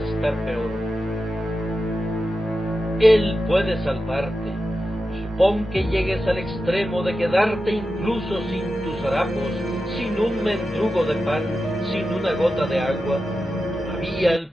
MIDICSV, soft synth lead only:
0, 0, Header, 1, 2, 480
1, 0, Start_track
1, 0, Tempo, 500000
1, 13795, End_track
2, 0, Start_track
2, 0, Title_t, "Soft synth lead"
2, 0, Program_c, 0, 80
2, 0, Note_on_c, 0, 69, 92
2, 997, Note_off_c, 0, 69, 0
2, 1015, Note_on_c, 0, 69, 94
2, 2140, Note_on_c, 0, 73, 95
2, 2155, Note_off_c, 0, 69, 0
2, 4389, Note_off_c, 0, 73, 0
2, 5520, Note_on_c, 0, 70, 91
2, 6656, Note_on_c, 0, 68, 88
2, 6670, Note_off_c, 0, 70, 0
2, 7785, Note_on_c, 0, 70, 99
2, 7799, Note_off_c, 0, 68, 0
2, 8913, Note_on_c, 0, 72, 93
2, 8927, Note_off_c, 0, 70, 0
2, 10032, Note_on_c, 0, 73, 103
2, 10047, Note_off_c, 0, 72, 0
2, 11174, Note_on_c, 0, 75, 105
2, 11188, Note_off_c, 0, 73, 0
2, 12333, Note_on_c, 0, 73, 99
2, 12347, Note_off_c, 0, 75, 0
2, 13795, Note_off_c, 0, 73, 0
2, 13795, End_track
0, 0, End_of_file